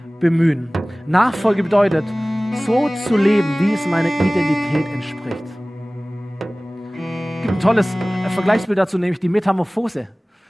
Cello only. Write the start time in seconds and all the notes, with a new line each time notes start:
1.35 G3
1.55 A3
1.65 G3
1.76 F#3
1.85 G3
1.94 A3
2.52 B3
2.59 C#4
2.66 B3
3.09 C#4
3.67 D4
6.94 E3
7.46 F#3